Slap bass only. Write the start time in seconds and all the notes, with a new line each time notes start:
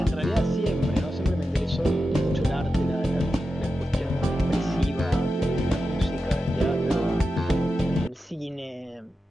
0.23 F2
0.37 F1
0.66 F1
0.82 F1
0.95 F1
1.56 F1
1.85 F1
2.14 G1
2.45 F1
2.74 F1
3.04 F1
3.20 F1
3.33 F1
3.93 F1
4.23 F1
4.52 A1
4.99 F2
5.12 F1
5.42 F1
5.58 F1
5.70 F1
6.31 F1
6.60 F1
6.90 A1
7.36 F2
7.50 F1
7.79 F1
7.96 F1